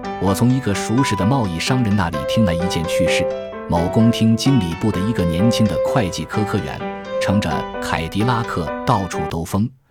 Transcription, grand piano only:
X:1
M:4/4
L:1/8
Q:1/4=129
K:G
V:1 name="Grand piano"
[G,Gg] [B,Bd]2 [G,Gg]2 [B,Bd]2 [G,Gg]- | [G,Gg] [Cce]2 [G,Gg]2 [G,Gg]2 [A,Ac] | [F,Ff] [A,Ac]2 [F,Ff]2 [A,Ac]2 [G,Gg]- | [G,Gg] [CGe]2 [G,Gg]2 [G,Gg]2 [B,Bd] |
[G,Gg] [B,Bd]2 [G,Gg]2 [B,Bd]2 [G,Gg] |]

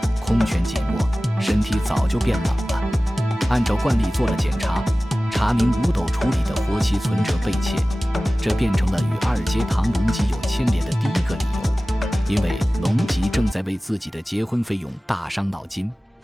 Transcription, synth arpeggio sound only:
X:1
M:4/4
L:1/16
Q:"Swing 16ths" 1/4=124
K:C
V:1 name="Synth arpeggio sound" clef=bass
A, z G, z G, E z A, z G, z G, E z A, z | G, z G, E z A, z G, z G, E z A, z G, z | G, E z A, z G, z G, E z A, z G, z G, E | z A, z G, z G, E z A, z A, z E, B, G, G, |
z G, z G, E z A, z G, z G, E z A, z G, | z G, E z A, z G, z G, E z A, z G, z G, | E z A, z G, z G, E z A, z G, z G, E z |]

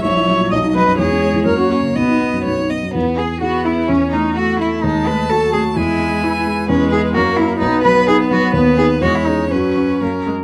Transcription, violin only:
X:1
M:2/4
L:1/8
Q:1/4=127
K:B
V:1 name="Violin"
e2 d2 | c2 c2 | d2 c d | [K:E] B, G F E |
C D F E | a4 | g4 | [K:B] B2 A2 |
B4 | B2 c2 | B2 A z |]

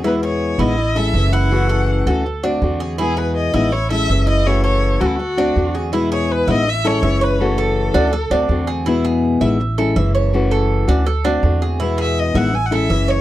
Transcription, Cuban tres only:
X:1
M:4/4
L:1/8
Q:1/4=163
K:E
V:1 name="Cuban tres"
E G2 E2 A2 E- | E A2 A2 =D2 G | E G2 E2 A2 E- | E A2 A2 =D2 G |
E G2 e2 A e c- | c A2 =D A D2 G | E G2 e2 A e c- | c A2 =D A D2 G |
E G2 e2 A e c |]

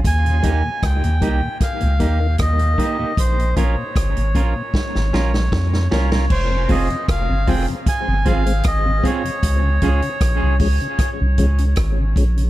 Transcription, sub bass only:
X:1
M:4/4
L:1/16
Q:1/4=77
K:Fm
V:1 name="Sub bass" clef=bass
E,,2 E,, z D,, E,, C,, z2 D,, E,,2 E,,2 z2 | B,,,2 B,,, z G,,, A,,, B,,, z2 A,,, B,,,2 F,,2 C,,2 | F,,,2 F,,, z F,,, G,,, F,,, z2 G,,, A,,,2 A,,,2 z2 | D,,2 D,, z B,,, C,, D,, z2 C,, D,,2 A,,,2 B,,,2 |]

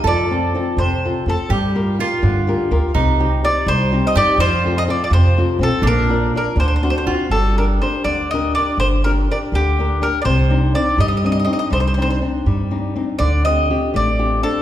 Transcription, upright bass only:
X:1
M:6/8
L:1/16
Q:3/8=82
K:Fmix
V:1 name="Upright bass" clef=bass
F,,6 F,,4 F,, z | G,,6 G,,4 D,, z | C,,6 C,,4 G,, z | F,,6 F,,4 _C,, z |
B,,,6 D,,4 D,, z | [K:Gm] G,,,6 D,,6 | G,,,6 D,,6 | C,,6 G,,6 |
C,,6 G,,6 | D,,6 A,,,6 |]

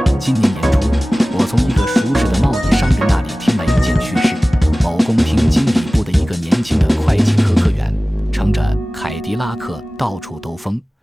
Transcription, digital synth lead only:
X:1
M:4/4
L:1/16
Q:"Swing 16ths" 1/4=158
K:G#dor
V:1 name="Digital synth lead"
z16 | z2 B2 z6 d d f f z2 | z6 d d2 z2 f f z3 | z16 |
z16 | z16 | z16 |]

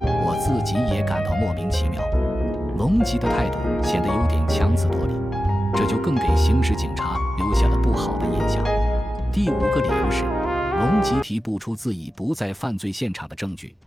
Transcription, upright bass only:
X:1
M:3/4
L:1/8
Q:"Swing" 1/4=144
K:Bbdor
V:1 name="Upright bass" clef=bass
B,, z A,,2 G,,2 | F,,2 (3E,, D,, B,,, C,, z | (3D,, B,,, A,,, B,,,2 C,,2 | D,,2 E,,2 F,,2 |
B,,2 G,,2 F,,2 | E,,2 D,, z C,,2 | B,,,2 G,,,2 A,,,2 | B,,, z _C,,2 =C,,2 |
B,,,2 D,,2 C,,2 |]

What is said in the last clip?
我自己也感到莫名其妙。”龙吉的态度显得有点强词夺理，这就更给刑事警察留下了不好的印象。第五个理由是，龙吉提不出自己不在犯罪现场的证据。